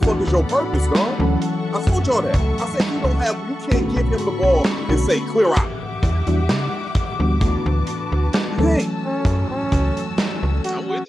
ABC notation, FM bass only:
X:1
M:4/4
L:1/16
Q:1/4=65
K:F#phr
V:1 name="FM bass" clef=bass
D,, D,, z D,, z D,, z2 F,, z C,, z2 C,, z2 | B,,, B,,, z B,,, z B,,, z4 E,, E,, C, z2 D,,- | D,, D,, z D,, z D,, z2 F,, z C,, z2 C,, z2 |]